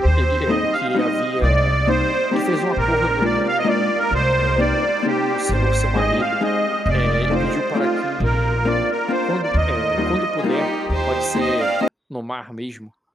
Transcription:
0.03 D#2 C5
0.48 G3 A#3 C4 D#4 D#5
0.73 F5
0.89 F5
0.95 G3 A#3 C4 D#4 D#5
1.42 C2 D5
1.87 G3 A#3 C4 D#4 C5
2.31 G3 A#3 C4 D#4 G4
2.71 C5
2.76 A#1 A#4
3.22 G#3 A#3 D4 F4 D5
3.48 F5
3.59 D#5
3.64 G#3 A#3 D4 F4 D5
3.98 A#4
4.11 C2 C5
4.58 A#3 C4 D#4 G4 D5
5.03 A#3 C4 D#4 G4
5.49 G#1 C5
5.95 G#3 C4 D#4 G#4 D#5
6.21 F5
6.41 G#3 C4 D#4 G#4 D#5
6.86 F1 D5
7.30 A3 C4 D#4 F4 C5
7.75 A3 C4 D#4 F4
7.79 F4
8.20 A#1 A#4
8.65 A#3 C4 D4 F4 D5
8.91 A#4
9.08 A#3 C4 D4 F4 C5
9.43 D5
9.54 D#2 D#5
9.98 G3 A#3 D#4 F4
10.38 F4 G#4
10.44 G3 A#3 D#4 F4 G4
10.48 D#4
10.89 D#2 C5
10.94 G4
11.35 A#3 C4 D#4 G4
11.40 C5 D#5
11.60 D5 F5
11.81 A#3 C4 D#4 G4 C5 D#5

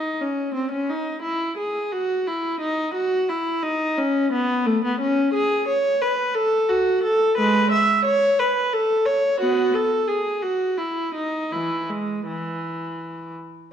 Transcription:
Already playing: D#4
0.21 C#4
0.55 C4
0.72 C#4
0.90 D#4
1.22 E4
1.58 G#4
1.92 F#4
2.27 E4
2.61 D#4
2.95 F#4
3.29 E4
3.63 D#4
3.98 C#4
4.32 B3
4.66 A3
4.85 B3
5.01 C#4
5.34 G#4
5.68 C#5
6.01 B4
6.35 A4
6.69 F#4
7.04 A4
7.38 G#3 B4
7.72 E5
8.05 C#5
8.39 B4
8.74 A4
9.06 C#5
9.40 B3 F#4
9.75 A4
10.08 G#4
10.42 F#4
10.78 E4
11.15 D#4
11.52 E3 E4
11.89 G#3
12.26 E3

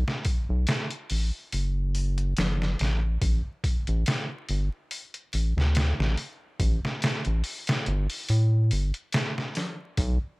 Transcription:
0.08 snare
0.25 kick, open hi-hat
0.49 B1
0.67 snare, open hi-hat
0.90 closed hi-hat
1.10 A1, open hi-hat
1.52 F#1, open hi-hat
1.95 open hi-hat
2.18 closed hi-hat
2.37 F#1, snare, open hi-hat
2.62 snare
2.79 A1, snare, open hi-hat
3.21 A1, kick, open hi-hat
3.64 kick, open hi-hat
3.87 A1, closed hi-hat
4.06 snare, open hi-hat
4.49 G1, open hi-hat
4.91 open hi-hat
5.14 closed hi-hat
5.33 A1, open hi-hat
5.57 D2, snare
5.75 snare, open hi-hat
5.99 A1, snare
6.17 open hi-hat
6.60 A1, kick, open hi-hat
6.85 snare
7.02 snare, open hi-hat
7.25 A1, closed hi-hat
7.44 open hi-hat
7.67 snare, open hi-hat
7.86 G1, closed hi-hat
8.10 open hi-hat
8.29 A2, open hi-hat
8.71 G1, open hi-hat
8.94 closed hi-hat
9.13 snare, open hi-hat
9.38 snare
9.55 snare, open hi-hat
9.97 B1, kick, open hi-hat

